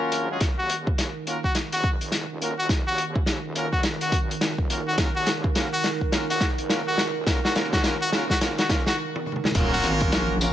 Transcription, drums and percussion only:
0.12 closed hi-hat medium
0.40 kick loud
0.40 snare soft
0.40 closed hi-hat medium
0.70 closed hi-hat medium
0.87 kick loud
0.98 snare soft
0.98 closed hi-hat medium
1.27 closed hi-hat medium
1.44 kick medium
1.55 snare soft
1.55 closed hi-hat medium
1.72 closed hi-hat medium
1.84 kick loud
2.01 closed hi-hat medium
2.12 snare medium
2.12 closed hi-hat medium
2.42 closed hi-hat medium
2.69 kick loud
2.69 snare medium
2.69 closed hi-hat medium
2.98 closed hi-hat medium
3.16 kick loud
3.26 snare medium
3.26 closed hi-hat medium
3.55 closed hi-hat medium
3.73 kick medium
3.83 snare medium
3.83 closed hi-hat medium
4.01 closed hi-hat medium
4.12 kick loud
4.12 closed hi-hat medium
4.31 closed hi-hat medium
4.41 snare medium
4.41 closed hi-hat medium
4.58 kick medium
4.70 closed hi-hat medium
4.98 kick loud
4.98 snare medium
4.98 closed hi-hat medium
5.26 snare medium
5.26 closed hi-hat medium
5.44 kick loud
5.55 snare medium
5.55 closed hi-hat medium
5.84 snare medium
5.84 closed hi-hat medium
6.01 kick medium
6.12 snare medium
6.12 closed hi-hat medium
6.30 closed hi-hat medium
6.41 kick loud
6.41 snare medium
6.41 closed hi-hat medium
6.58 closed hi-hat medium
6.70 snare medium
6.70 closed hi-hat medium
6.98 snare medium
6.98 closed hi-hat medium
7.27 kick loud
7.27 snare medium
7.27 closed hi-hat medium
7.45 snare medium
7.56 snare loud
7.56 closed hi-hat medium
7.73 kick loud
7.73 snare medium
7.73 closed hi-hat medium
7.76 snare medium
7.79 snare medium
7.82 snare soft
7.84 snare loud
7.84 closed hi-hat medium
8.12 snare medium
8.12 closed hi-hat medium
8.30 kick medium
8.30 snare medium
8.41 snare loud
8.41 closed hi-hat medium
8.58 snare medium
8.58 closed hi-hat medium
8.69 kick loud
8.69 snare loud
8.69 closed hi-hat medium
8.86 snare medium
8.86 closed hi-hat medium
9.16 high tom medium
9.26 mid tom soft
9.32 mid tom soft
9.36 mid tom soft
9.44 snare medium
9.44 mid tom soft
9.44 mid tom medium
9.51 closed hi-hat medium
9.51 mid tom medium
9.55 kick loud
9.55 crash loud
9.83 snare soft
9.83 closed hi-hat medium
10.00 kick loud
10.00 closed hi-hat medium
10.12 snare loud
10.12 closed hi-hat loud
10.41 closed hi-hat medium
10.41 tambourine medium

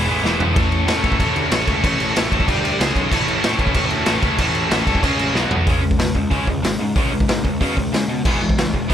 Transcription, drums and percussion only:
0.25 snare medium
0.40 floor tom loud
0.56 kick loud
0.56 crash medium
0.72 crash medium
0.88 snare loud
0.88 crash medium
1.04 kick loud
1.04 crash medium
1.12 kick medium
1.20 kick medium
1.20 crash medium
1.36 crash medium
1.51 snare loud
1.51 crash medium
1.67 kick medium
1.67 crash medium
1.84 kick loud
1.84 crash medium
2.00 crash medium
2.16 snare loud
2.16 crash medium
2.32 kick medium
2.32 crash medium
2.40 kick medium
2.48 kick medium
2.48 crash medium
2.65 crash medium
2.81 snare loud
2.81 crash medium
2.96 kick medium
2.96 crash medium
3.12 kick loud
3.12 crash medium
3.28 crash medium
3.44 snare loud
3.44 crash medium
3.59 kick medium
3.59 crash medium
3.67 kick medium
3.74 kick loud
3.74 crash medium
3.90 crash medium
4.06 snare loud
4.06 crash medium
4.22 kick loud
4.22 crash medium
4.38 kick medium
4.38 crash medium
4.55 crash medium
4.71 snare loud
4.71 crash medium
4.87 kick medium
4.87 crash medium
4.95 kick medium
5.03 kick medium
5.03 crash medium
5.19 crash medium
5.35 snare medium
5.51 floor tom loud
5.67 kick loud
5.67 open hi-hat medium
5.91 kick medium
5.99 snare loud
5.99 open hi-hat medium
6.15 kick medium
6.31 kick medium
6.31 open hi-hat soft
6.47 kick medium
6.64 snare loud
6.64 open hi-hat medium
6.96 kick loud
6.96 open hi-hat medium
7.20 kick medium
7.29 snare loud
7.29 open hi-hat medium
7.45 kick medium
7.61 kick loud
7.61 open hi-hat medium
7.77 kick medium
7.94 snare loud
7.94 open hi-hat medium
8.25 kick loud
8.25 crash loud
8.50 kick loud
8.58 snare loud
8.58 open hi-hat medium
8.74 kick medium
8.90 kick loud
8.90 open hi-hat medium

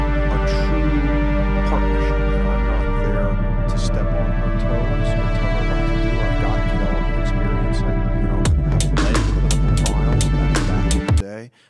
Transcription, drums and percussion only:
8.45 kick loud
8.45 closed hi-hat medium
8.72 mid tom medium
8.80 closed hi-hat medium
8.98 snare medium
9.16 snare loud
9.16 closed hi-hat medium
9.16 mid tom medium
9.51 closed hi-hat medium
9.68 mid tom medium
9.77 closed hi-hat soft
9.86 closed hi-hat medium
10.12 mid tom medium
10.21 closed hi-hat medium
10.56 snare loud
10.56 closed hi-hat medium
10.65 mid tom medium
10.91 closed hi-hat medium
11.08 kick loud
11.08 mid tom medium

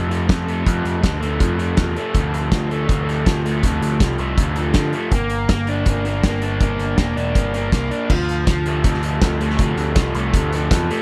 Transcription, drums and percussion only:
0.11 closed hi-hat medium
0.29 kick loud
0.29 snare loud
0.29 closed hi-hat medium
0.48 closed hi-hat medium
0.66 kick loud
0.66 closed hi-hat medium
0.85 closed hi-hat medium
1.04 kick loud
1.04 snare loud
1.04 closed hi-hat medium
1.23 closed hi-hat medium
1.40 kick loud
1.40 closed hi-hat medium
1.59 closed hi-hat medium
1.77 kick loud
1.77 snare loud
1.77 closed hi-hat medium
1.96 closed hi-hat medium
2.14 kick loud
2.14 closed hi-hat medium
2.34 closed hi-hat medium
2.52 kick loud
2.52 snare loud
2.52 closed hi-hat medium
2.71 closed hi-hat medium
2.89 kick loud
2.89 closed hi-hat medium
3.09 closed hi-hat medium
3.26 kick loud
3.26 snare medium
3.26 closed hi-hat medium
3.46 closed hi-hat medium
3.63 kick medium
3.63 closed hi-hat medium
3.82 closed hi-hat medium
4.00 kick loud
4.00 snare loud
4.00 closed hi-hat medium
4.18 closed hi-hat soft
4.38 kick loud
4.38 closed hi-hat medium
4.56 closed hi-hat medium
4.74 kick loud
4.74 snare loud
4.74 closed hi-hat medium
4.93 closed hi-hat medium
5.11 kick loud
5.11 closed hi-hat medium
5.30 closed hi-hat medium
5.49 kick loud
5.49 snare loud
5.49 closed hi-hat medium
5.67 closed hi-hat medium
5.86 kick loud
5.86 closed hi-hat medium
6.05 closed hi-hat medium
6.23 kick loud
6.23 snare loud
6.23 closed hi-hat medium
6.42 closed hi-hat medium
6.60 kick loud
6.60 closed hi-hat medium
6.79 closed hi-hat medium
6.98 kick loud
6.98 snare loud
6.98 closed hi-hat medium
7.17 closed hi-hat medium
7.35 kick loud
7.35 closed hi-hat medium
7.54 closed hi-hat medium
7.72 kick loud
7.72 snare loud
7.72 closed hi-hat medium
7.91 closed hi-hat medium
8.10 kick medium
8.10 crash loud
8.29 closed hi-hat medium
8.47 kick loud
8.47 snare loud
8.47 closed hi-hat medium
8.66 closed hi-hat medium
8.84 kick loud
8.84 closed hi-hat medium
8.94 snare soft
9.03 closed hi-hat medium
9.21 kick loud
9.21 snare loud
9.21 closed hi-hat medium
9.41 closed hi-hat medium
9.50 snare soft
9.59 kick loud
9.59 closed hi-hat medium
9.77 closed hi-hat medium
9.96 kick loud
9.96 snare loud
9.96 closed hi-hat medium
10.15 closed hi-hat medium
10.34 kick loud
10.34 closed hi-hat medium
10.53 closed hi-hat medium
10.71 kick loud
10.71 snare loud
10.71 closed hi-hat loud
10.91 closed hi-hat medium

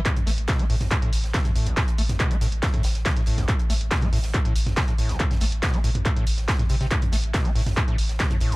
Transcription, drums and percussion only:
0.05 kick loud
0.05 clap loud
0.05 closed hi-hat loud
0.05 closed hi-hat medium
0.16 closed hi-hat soft
0.16 closed hi-hat medium
0.16 mid tom medium
0.27 snare medium
0.27 closed hi-hat medium
0.27 open hi-hat loud
0.38 closed hi-hat medium
0.48 kick loud
0.48 snare loud
0.48 clap loud
0.48 closed hi-hat medium
0.48 closed hi-hat loud
0.59 closed hi-hat medium
0.70 open hi-hat loud
0.70 open hi-hat medium
0.80 snare medium
0.80 closed hi-hat medium
0.80 mid tom medium
0.91 kick loud
0.91 clap loud
0.91 closed hi-hat medium
1.02 closed hi-hat medium
1.13 closed hi-hat medium
1.13 open hi-hat loud
1.24 snare medium
1.24 closed hi-hat medium
1.34 kick loud
1.34 snare loud
1.34 clap loud
1.34 closed hi-hat loud
1.34 closed hi-hat medium
1.45 closed hi-hat medium
1.45 closed hi-hat soft
1.45 mid tom medium
1.56 closed hi-hat medium
1.56 open hi-hat loud
1.66 closed hi-hat soft
1.66 closed hi-hat medium
1.77 kick loud
1.77 snare soft
1.77 clap loud
1.77 closed hi-hat medium
1.77 closed hi-hat loud
1.88 closed hi-hat medium
1.98 closed hi-hat soft
1.98 open hi-hat loud
2.09 snare soft
2.09 closed hi-hat medium
2.09 mid tom medium
2.20 kick loud
2.20 clap loud
2.20 closed hi-hat loud
2.20 closed hi-hat medium
2.31 closed hi-hat medium
2.31 closed hi-hat soft
2.41 snare medium
2.41 closed hi-hat medium
2.41 open hi-hat medium
2.52 closed hi-hat medium
2.62 kick loud
2.62 snare loud
2.62 clap loud
2.62 closed hi-hat medium
2.74 closed hi-hat medium
2.74 mid tom medium
2.83 snare loud
2.83 closed hi-hat medium
2.83 open hi-hat loud
2.95 snare soft
2.95 closed hi-hat medium
3.06 kick loud
3.06 snare loud
3.06 clap loud
3.06 closed hi-hat loud
3.06 closed hi-hat medium
3.17 closed hi-hat medium
3.26 closed hi-hat medium
3.26 open hi-hat loud
3.38 snare medium
3.38 closed hi-hat medium
3.38 mid tom medium
3.48 kick loud
3.48 clap loud
3.48 closed hi-hat loud
3.48 closed hi-hat medium
3.59 closed hi-hat soft
3.59 closed hi-hat medium
3.69 snare medium
3.69 closed hi-hat medium
3.69 open hi-hat loud
3.81 closed hi-hat medium
3.91 kick loud
3.91 snare loud
3.91 clap loud
3.91 closed hi-hat medium
3.91 closed hi-hat loud
4.02 closed hi-hat medium
4.02 mid tom medium
4.13 open hi-hat medium
4.23 snare medium
4.23 closed hi-hat medium
4.34 kick loud
4.34 clap loud
4.34 closed hi-hat medium
4.34 closed hi-hat loud
4.45 closed hi-hat medium
4.56 closed hi-hat medium
4.56 open hi-hat loud
4.67 snare soft
4.67 closed hi-hat medium
4.67 mid tom medium
4.76 kick loud
4.76 snare loud
4.76 clap loud
4.76 closed hi-hat medium
4.88 closed hi-hat soft
4.88 closed hi-hat medium
4.98 closed hi-hat medium
4.98 open hi-hat loud
5.09 snare medium
5.09 closed hi-hat medium
5.19 kick loud
5.19 clap loud
5.19 closed hi-hat medium
5.31 snare medium
5.31 closed hi-hat soft
5.31 mid tom medium
5.41 snare medium
5.41 closed hi-hat medium
5.41 open hi-hat loud
5.52 closed hi-hat medium
5.63 kick loud
5.63 snare loud
5.63 clap loud
5.63 closed hi-hat medium
5.74 closed hi-hat medium
5.84 closed hi-hat medium
5.84 open hi-hat loud
5.95 closed hi-hat medium
5.95 mid tom medium
6.05 kick loud
6.05 clap loud
6.05 closed hi-hat medium
6.16 closed hi-hat medium
6.27 closed hi-hat medium
6.27 open hi-hat loud
6.38 snare soft
6.38 closed hi-hat medium
6.48 kick loud
6.48 snare loud
6.48 clap loud
6.48 closed hi-hat medium
6.59 closed hi-hat medium
6.59 mid tom loud
6.69 closed hi-hat medium
6.69 open hi-hat medium
6.81 snare soft
6.81 closed hi-hat medium
6.91 kick loud
6.91 clap loud
6.91 closed hi-hat medium
7.02 closed hi-hat soft
7.02 closed hi-hat medium
7.02 mid tom loud
7.12 snare medium
7.12 closed hi-hat medium
7.12 open hi-hat loud
7.24 closed hi-hat medium
7.34 kick loud
7.34 snare loud
7.34 clap loud
7.34 closed hi-hat medium
7.45 closed hi-hat medium
7.56 open hi-hat medium
7.66 snare medium
7.66 closed hi-hat medium
7.66 mid tom loud
7.77 kick loud
7.77 clap loud
7.77 closed hi-hat medium
7.88 closed hi-hat medium
7.98 closed hi-hat medium
7.98 open hi-hat loud
8.09 snare soft
8.09 closed hi-hat medium
8.19 kick loud
8.19 snare loud
8.19 clap loud
8.19 closed hi-hat medium
8.31 closed hi-hat soft
8.31 closed hi-hat medium
8.31 mid tom loud
8.40 closed hi-hat medium
8.40 open hi-hat medium
8.52 closed hi-hat soft
8.52 closed hi-hat medium

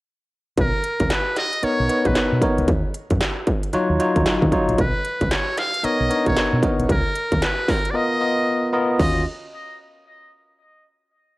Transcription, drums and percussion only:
0.58 kick loud
0.58 closed hi-hat medium
0.84 closed hi-hat medium
1.00 kick medium
1.00 closed hi-hat medium
1.10 snare loud
1.10 clap medium
1.10 closed hi-hat medium
1.36 snare medium
1.36 closed hi-hat medium
1.53 closed hi-hat medium
1.63 closed hi-hat medium
1.89 closed hi-hat medium
2.05 kick medium
2.05 closed hi-hat soft
2.15 snare loud
2.15 clap medium
2.15 closed hi-hat medium
2.42 kick medium
2.42 closed hi-hat medium
2.58 closed hi-hat soft
2.68 kick loud
2.68 closed hi-hat medium
2.94 closed hi-hat medium
3.10 kick medium
3.10 closed hi-hat soft
3.21 snare loud
3.21 clap loud
3.21 closed hi-hat medium
3.47 kick loud
3.47 closed hi-hat medium
3.63 closed hi-hat medium
3.73 closed hi-hat medium
4.00 closed hi-hat medium
4.16 kick medium
4.16 closed hi-hat medium
4.26 snare loud
4.26 clap medium
4.26 closed hi-hat medium
4.42 kick loud
4.52 kick loud
4.52 closed hi-hat medium
4.69 closed hi-hat soft
4.78 kick loud
4.78 closed hi-hat medium
5.05 closed hi-hat medium
5.21 kick medium
5.21 closed hi-hat soft
5.31 snare loud
5.31 clap medium
5.31 closed hi-hat medium
5.57 snare medium
5.57 closed hi-hat medium
5.74 closed hi-hat medium
5.84 closed hi-hat medium
6.11 closed hi-hat medium
6.26 kick medium
6.26 closed hi-hat medium
6.37 snare loud
6.37 clap medium
6.37 closed hi-hat medium
6.63 kick loud
6.63 closed hi-hat medium
6.80 closed hi-hat soft
6.89 kick loud
6.89 closed hi-hat medium
7.15 closed hi-hat medium
7.32 kick medium
7.32 closed hi-hat medium
7.42 snare loud
7.42 clap medium
7.42 closed hi-hat medium
7.68 kick loud
7.68 snare medium
7.68 open hi-hat medium
7.85 closed hi-hat medium
8.99 kick loud
8.99 crash medium

